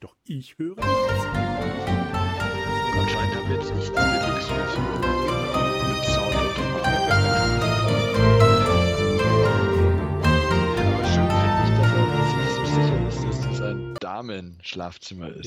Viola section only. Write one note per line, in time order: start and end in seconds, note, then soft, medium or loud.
0.82 0.94 A#3 medium
0.96 1.09 D4 medium
1.08 1.21 A#3 medium
1.22 1.35 D4 medium
1.35 1.47 A#3 medium
1.48 1.61 D4 medium
1.61 1.73 C4 medium
1.75 1.88 D4 medium
1.88 2.01 C4 medium
2.01 2.14 D4 medium
2.14 2.26 C4 medium
2.28 2.40 D4 medium
2.40 2.53 A#4 medium
2.54 2.67 G4 medium
2.67 2.80 A#4 medium
2.80 2.93 G4 medium
2.93 3.05 A#4 medium
3.07 3.20 G4 medium
3.20 3.33 A#4 medium
3.33 3.46 G4 medium
3.46 3.58 A#4 medium
3.59 3.72 G4 medium
3.73 3.85 A#4 medium
3.85 3.98 G4 medium
3.98 4.10 D#4 medium
4.12 4.24 G4 medium
4.25 4.37 D#4 medium
4.38 4.50 G4 medium
4.51 4.63 D#4 medium
4.64 4.77 G4 medium
4.77 4.89 F4 medium
4.90 5.03 G4 medium
5.04 5.16 F4 medium
5.16 5.29 G4 medium
5.30 5.41 F4 medium
5.42 5.55 G4 medium
5.55 5.67 D#4 medium
5.68 5.81 G4 medium
5.81 5.94 D#4 medium
5.94 6.07 G4 medium
6.06 6.18 D#4 medium
6.20 6.32 G4 medium
6.32 6.45 D#4 medium
6.45 6.58 G4 medium
6.58 6.70 D#4 medium
6.71 6.84 G4 medium
6.84 6.97 D#4 medium
6.97 7.10 G4 medium
7.10 7.84 A#4 medium
7.88 8.65 A#4 loud
8.67 9.45 A4 medium
9.45 10.22 G4 medium
10.23 10.62 G4 medium
10.63 11.03 F4 medium
11.03 11.82 D#4 loud
11.83 13.23 D4 medium